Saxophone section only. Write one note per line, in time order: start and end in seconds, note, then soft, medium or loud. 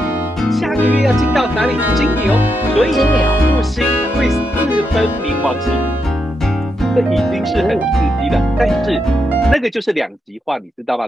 0.00 0.38 C4 medium
0.00 0.39 F4 medium
0.00 0.38 A4 medium
0.00 0.38 D#5 medium
0.78 1.00 E3 medium
0.78 1.00 B3 medium
0.78 1.00 D#4 medium
0.78 1.00 G#4 medium
1.04 1.53 E3 medium
1.04 1.52 B3 medium
1.04 1.53 D#4 medium
1.04 1.52 F#4 medium
1.54 1.76 E3 medium
1.54 1.76 B3 medium
1.54 1.76 D#4 medium
1.54 1.76 G#4 loud
1.78 2.12 G#3 medium
1.78 2.12 D#4 medium
1.78 2.12 E4 medium
1.78 2.12 A#4 loud
2.15 2.26 G#3 medium
2.15 2.26 D#4 medium
2.15 2.26 E4 medium
2.15 2.26 B4 loud
2.30 2.66 G#3 loud
2.30 2.66 D#4 loud
2.30 2.65 F#4 medium
2.30 2.66 C5 loud
2.67 2.91 F#3 medium
2.67 2.91 C4 medium
2.67 2.91 D#4 medium
2.67 2.91 G#4 medium
2.92 3.66 C4 medium
2.92 3.66 F#4 medium
2.92 3.66 G#4 medium
2.92 3.66 D#5 loud
3.81 4.02 B3 loud
3.81 4.02 E4 medium
3.81 4.02 G#4 loud
3.81 4.02 C#5 loud
4.04 4.54 G#3 medium
4.04 4.53 C#4 medium
4.04 4.53 E4 medium
4.04 4.54 B4 loud
4.56 4.63 G#3 medium
4.56 4.62 C#4 medium
4.56 4.62 E4 medium
4.56 4.63 B4 loud
4.69 4.78 G#4 medium
4.81 5.17 G#3 medium
4.81 5.17 C#4 medium
4.81 5.17 E4 medium
4.81 5.17 A#4 medium
5.18 5.54 A#3 medium
5.18 5.54 F4 medium
5.18 5.54 G#4 medium
5.18 5.55 C5 loud
5.55 6.04 A#3 medium
5.55 6.05 F4 medium
5.55 6.05 G#4 medium
5.55 6.05 C#5 medium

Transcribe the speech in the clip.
下个月要进到哪里？金牛，所以金牛木星会四分冥王星。这已经是很刺激了，哦、但是那个就是两极化，你知道吗？